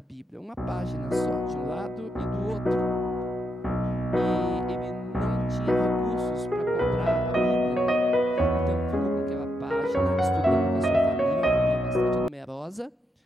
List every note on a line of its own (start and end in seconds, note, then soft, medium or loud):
0.57 1.10 B1 soft
1.11 2.11 F#3 soft
1.11 2.11 D#4 soft
1.11 2.12 B4 soft
2.15 2.64 B1 soft
2.65 3.60 F#3 soft
2.65 3.60 D#4 soft
2.65 3.60 B4 soft
3.64 4.12 B1 soft
4.13 5.11 F#3 soft
4.13 5.11 D#4 soft
4.13 5.11 B4 soft
5.15 5.66 B1 medium
5.67 6.78 F#3 soft
5.67 6.78 D#4 soft
5.67 6.78 B4 medium
6.52 6.67 G#4 medium
6.67 6.81 A#4 soft
6.79 7.35 B1 soft
6.79 7.08 B4 medium
7.06 7.36 E5 medium
7.34 8.36 F#3 soft
7.34 8.36 B3 soft
7.34 8.12 B4 soft
7.34 7.77 D#5 medium
7.76 7.90 C#5 medium
7.88 8.14 D#5 medium
8.13 8.39 B4 medium
8.38 8.91 E2 soft
8.38 9.45 C#5 medium
8.93 9.93 G#3 soft
8.93 9.93 C#4 soft
8.93 9.93 G#4 soft
9.70 9.84 A#4 medium
9.84 9.96 B4 soft
9.95 10.45 F#2 soft
9.95 10.20 C#5 medium
10.19 10.45 F#5 medium
10.44 11.42 A#3 soft
10.44 11.42 C#4 soft
10.44 11.42 F#4 soft
10.44 10.84 E5 medium
10.84 10.97 D#5 medium
10.95 11.21 E5 medium
11.19 11.45 C#5 medium
11.43 11.93 B1 soft
11.43 12.28 D#5 medium
11.95 12.28 F#3 soft
11.95 12.28 B3 soft
11.95 12.28 F#4 soft